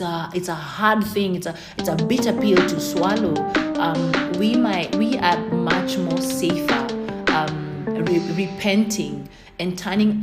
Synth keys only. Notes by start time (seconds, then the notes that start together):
1.79 G3
1.99 A3
2.18 A#3
2.38 C4
2.57 D4
2.96 D4
3.36 G4
3.56 D#4
3.75 D4
3.95 C4
4.14 D4
4.54 D#4
4.93 D4
5.12 G3
5.32 A3
5.52 A#3
5.71 C4
6.11 C4
6.50 D4
6.69 A#3
6.89 A3
7.08 G3
7.28 F#3
7.87 A3
8.06 G3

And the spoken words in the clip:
a it's a hard thing. It's a it's a bitter pill to swallow. Um, we might we are much more safer. Um, re- repenting and turning